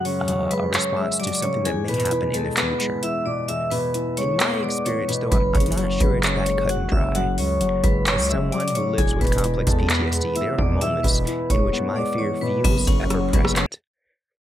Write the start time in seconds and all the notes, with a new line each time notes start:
Already playing: F#2 C#3 F#3 G#3 C#4
0.05 C#3 C#5 C#6, open hi-hat
0.28 F#3, closed hi-hat
0.51 G#3 B4 B5, closed hi-hat
0.74 C#4 C#5 C#6, clap, closed hi-hat
0.97 G#3 E5 E6
1.20 F#3 D5 D6, closed hi-hat
1.27 closed hi-hat
1.35 closed hi-hat
1.42 C#3 C#5 C#6, closed hi-hat
1.65 E2 G#4 G#5, closed hi-hat
1.88 B2 B4 B5, closed hi-hat
1.94 closed hi-hat
2.00 closed hi-hat
2.05 closed hi-hat
2.11 E3, closed hi-hat
2.34 G#3 A4 A5, closed hi-hat
2.57 B3 B4 B5, clap, closed hi-hat
2.80 G#3 B4 B5, closed hi-hat
3.03 E3 E5 E6, closed hi-hat
3.26 B2 D5 D6
3.48 E2 E5 E6, closed hi-hat
3.70 B2 B4 B5, open hi-hat
3.94 E3, closed hi-hat
4.17 G#3 C#5 C#6, closed hi-hat
4.40 B3, clap, closed hi-hat
4.63 G#3 D5 D6
4.85 E3 C#5 C#6, closed hi-hat
5.09 B2 B4 B5, closed hi-hat
5.31 F#1 F#2 B4 B5, kick, closed hi-hat
5.54 F#1 C#3 C#5 C#6, kick, closed hi-hat
5.60 closed hi-hat
5.66 closed hi-hat
5.72 closed hi-hat
5.78 F#3, closed hi-hat
6.00 F#1 G#3 B4 B5, kick, closed hi-hat
6.23 C#4 C#5 C#6, clap, closed hi-hat
6.46 G#3 C#5 C#6, closed hi-hat
6.69 F#3 F#4 F#5, closed hi-hat
6.92 F#1 C#3 E5 E6, kick
7.15 F#2 F#4 F#5, closed hi-hat
7.38 C#2 C#3 C#5 C#6, open hi-hat
7.61 F#1 F#3, closed hi-hat
7.83 F#1 G#3 B4 B5, kick, closed hi-hat
8.07 C#4 C#5 C#6, clap, closed hi-hat
8.18 C#2
8.29 G#3 E5 E6
8.35 F#1
8.52 F#3 D5 D6, closed hi-hat
8.60 closed hi-hat
8.68 closed hi-hat
8.75 C#3 C#5 C#6, closed hi-hat
8.98 E1 E2 G#4 G#5, kick, closed hi-hat
9.21 E1 B2 B4 B5, kick, closed hi-hat
9.27 closed hi-hat
9.32 closed hi-hat
9.38 closed hi-hat
9.44 E3, closed hi-hat
9.67 E2 G#3 A4 A5, kick, closed hi-hat
9.90 B3 B4 B5, clap, closed hi-hat
10.13 G#3 B4 B5, closed hi-hat
10.36 E3 E5 E6, closed hi-hat
10.58 E2 B2 D5 D6, kick
10.81 E2 E5 E6, closed hi-hat
11.03 E1 B2 B4 B5, kick, open hi-hat
11.27 E3, closed hi-hat
11.50 E1 G#3 C#5 C#6, kick, closed hi-hat
11.73 B3
11.96 G#3 D5 D6
12.18 E3 C#5 C#6
12.41 B2 B4 B5
12.64 F#1 F#2 B3 G#4 B4 C#5 F#5 C#6, kick, closed hi-hat, crash
12.87 F#1 C#3 C#4 C#5, kick, closed hi-hat
13.10 F#3, cross-stick, closed hi-hat
13.33 F#1 G#3 B3 B4, kick, closed hi-hat
13.45 cross-stick
13.56 C#4 C#5, clap, closed hi-hat